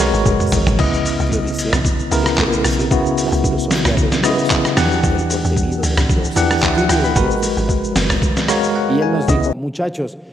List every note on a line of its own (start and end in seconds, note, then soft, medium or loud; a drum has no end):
0.00 0.13 B1 medium
0.00 0.81 G#3 medium
0.00 0.81 F#4 medium
0.00 0.81 A#4 medium
0.00 0.80 B4 loud
0.00 0.64 C#5 loud
0.14 0.25 G#1 medium
0.14 shaker soft
0.26 0.40 F#1 loud
0.26 kick loud
0.26 high tom medium
0.26 shaker medium
0.40 mid tom medium
0.40 shaker medium
0.52 0.66 G#1 medium
0.52 mid tom loud
0.52 open hi-hat medium
0.52 shaker loud
0.67 0.78 G#1 medium
0.67 floor tom loud
0.67 shaker soft
0.78 1.18 C#2 loud
0.78 1.64 C#3 medium
0.78 1.64 B3 medium
0.78 1.65 E4 medium
0.78 1.65 D#5 loud
0.78 kick loud
0.78 crash medium
0.94 shaker soft
1.06 open hi-hat medium
1.06 shaker loud
1.20 1.60 C#2 medium
1.20 shaker medium
1.32 kick loud
1.32 shaker medium
1.47 shaker medium
1.58 2.09 B1 loud
1.58 open hi-hat medium
1.58 shaker medium
1.73 cross-stick loud
1.73 mid tom loud
1.73 shaker medium
1.85 kick loud
1.85 shaker medium
1.99 shaker medium
2.11 2.37 C#2 medium
2.11 2.76 C#3 medium
2.11 2.76 B3 medium
2.11 2.77 E4 medium
2.11 2.77 A#4 loud
2.11 open hi-hat medium
2.11 shaker loud
2.26 cross-stick loud
2.26 shaker medium
2.38 2.63 B1 loud
2.38 kick loud
2.38 clap loud
2.38 shaker medium
2.53 shaker medium
2.64 2.93 B1 loud
2.64 cross-stick loud
2.64 open hi-hat medium
2.64 shaker loud
2.79 shaker medium
2.91 3.30 C#2 loud
2.91 3.76 C#3 medium
2.91 3.77 B3 medium
2.91 3.77 E4 medium
2.91 3.77 F#4 loud
2.91 kick loud
2.91 shaker medium
3.06 shaker soft
3.18 open hi-hat medium
3.18 shaker loud
3.32 3.72 C#2 loud
3.32 shaker medium
3.44 kick loud
3.44 shaker medium
3.59 shaker medium
3.71 3.96 B1 medium
3.71 snare medium
3.71 open hi-hat medium
3.71 shaker loud
3.85 cross-stick loud
3.85 mid tom loud
3.85 shaker medium
3.97 kick loud
3.97 shaker medium
4.12 snare medium
4.12 shaker medium
4.23 4.77 C#3 medium
4.23 4.77 B3 medium
4.23 4.77 E4 medium
4.23 4.78 D#5 loud
4.23 cross-stick loud
4.23 open hi-hat medium
4.23 shaker loud
4.38 shaker medium
4.50 kick medium
4.50 clap loud
4.50 shaker medium
4.65 cross-stick loud
4.65 shaker medium
4.76 5.02 E2 loud
4.76 5.62 E3 medium
4.76 5.62 D4 medium
4.76 5.63 G4 medium
4.76 5.63 F#5 loud
4.76 cross-stick loud
4.76 snare medium
4.76 open hi-hat medium
4.76 shaker loud
4.92 shaker medium
5.04 5.43 E2 loud
5.04 kick loud
5.04 shaker medium
5.18 shaker soft
5.30 open hi-hat medium
5.30 shaker loud
5.45 5.81 E2 loud
5.45 shaker medium
5.56 kick loud
5.56 shaker medium
5.72 shaker medium
5.83 6.34 D2 loud
5.83 open hi-hat medium
5.83 shaker medium
5.97 cross-stick loud
5.97 mid tom loud
5.97 shaker medium
6.09 kick loud
6.09 shaker medium
6.24 shaker medium
6.36 6.62 E2 loud
6.36 7.01 E3 medium
6.36 7.01 D4 medium
6.36 7.01 G4 medium
6.36 6.63 F#5 loud
6.36 open hi-hat medium
6.36 shaker loud
6.51 cross-stick loud
6.51 shaker medium
6.63 6.88 D2 loud
6.63 6.77 E5 medium
6.63 kick loud
6.63 clap loud
6.63 shaker medium
6.77 6.89 F#5 medium
6.77 shaker medium
6.89 7.15 D2 medium
6.89 7.03 G5 medium
6.89 cross-stick loud
6.89 open hi-hat medium
6.89 shaker loud
7.04 7.29 B5 medium
7.04 shaker medium
7.15 7.55 G#1 loud
7.15 8.01 G#3 medium
7.15 8.01 F#4 medium
7.15 8.02 A#4 medium
7.15 8.02 B4 loud
7.15 kick loud
7.15 shaker medium
7.31 shaker medium
7.43 open hi-hat medium
7.43 shaker loud
7.57 7.94 G#1 loud
7.57 shaker medium
7.69 kick loud
7.69 shaker medium
7.84 shaker medium
7.96 8.21 F#1 loud
7.96 snare medium
7.96 open hi-hat medium
7.96 shaker loud
8.10 cross-stick loud
8.10 mid tom loud
8.10 shaker medium
8.22 kick loud
8.22 shaker medium
8.37 snare medium
8.37 shaker medium
8.48 9.13 G#3 medium
8.48 9.13 F#4 medium
8.48 9.14 A#4 medium
8.48 9.14 C#5 loud
8.48 8.73 F5 medium
8.48 cross-stick loud
8.48 open hi-hat medium
8.48 shaker loud
8.63 shaker medium
8.75 9.00 F#5 medium
9.02 9.27 G#5 medium
9.28 9.53 C#2 loud
9.28 9.53 C#3 medium
9.28 9.53 B3 medium
9.28 9.53 E4 medium
9.28 9.53 D#5 loud
9.28 kick loud
9.28 shaker medium
9.43 shaker soft